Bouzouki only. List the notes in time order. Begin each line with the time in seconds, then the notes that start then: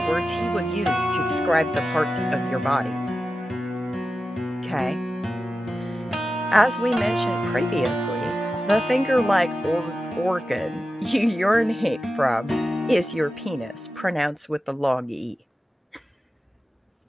Already playing: F4
0.86 F#4
1.76 B3
6.13 D#4
6.92 F#4
6.97 F4
7.85 D4
8.69 D#4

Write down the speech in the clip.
words he will use to describe the parts of your body. Okay. As we mentioned previously, the finger like or- organ you urinate from is your penis, pronounced with the long E.